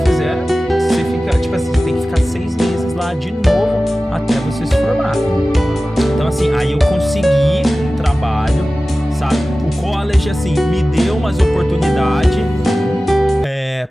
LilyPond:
<<
  \new Staff \with { instrumentName = "Nylon-string guitar" } { \time 4/4 \key d \major \tempo 4 = 71 fis'8 fis'16 g'2~ g'8. r8 | d''4. cis''4 b'4 a'8 | d''8 cis''8 a'2 r4 | r8 fis'4 a'8 g'8 fis'8 g'8 g'8 | }
  \new Staff \with { instrumentName = "Felt piano" } { \time 4/4 \key d \major e2 <b e' g'>4 <b e' g'>4 | a2 <d' g' a'>4 <d' g' a'>4 | d2 <cis' d' fis'>4 <cis' d' fis'>4 | d2 <g b fis''>4 <b g' fis''>4 | }
  \new Staff \with { instrumentName = "String section" } { \time 4/4 \key d \major <e b b'>1 | <a d' g'>1 | <d a fis'>1 | <d b b'>1 | }
  \new Staff \with { instrumentName = "Fretless electric bass" } { \clef bass \time 4/4 \key d \major e,8. e,8. e,4 e,4. | a,,8. a,,8. a,,4 a,,8 cis,8 cis,8 | d,8. d,8. d,4 d,4. | d,8. d,8. d,4 d,8 fis,8 d,8 | }
  \new DrumStaff \with { instrumentName = "Drums" } \drummode { \time 4/4 <hh bd>8 hh8 <hh sn>8 <hh bd>8 <hh bd>8 <hh bd>8 <hh sn>8 hh8 | <hh bd>8 hh8 <hh sn>8 <hh bd>8 hh8 <hh bd>16 hh16 <hh sn>8 hh16 hh16 | <hh bd>8 hh8 <hh sn>8 <hh bd>8 <hh bd>8 hh8 <hh sn>8 hh8 | <hh bd>8 hh8 <hh sn>8 <hh bd>8 hh8 <hh bd>8 <hh sn>8 hh16 hh16 | }
>>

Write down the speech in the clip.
fizer, você fica. Tipo assim, você tem que ficar seis meses lá de novo até você se formar. Uhum. Caraca. Então, assim, aí eu consegui um trabalho, sabe? O college, assim, me deu umas oportunidades é,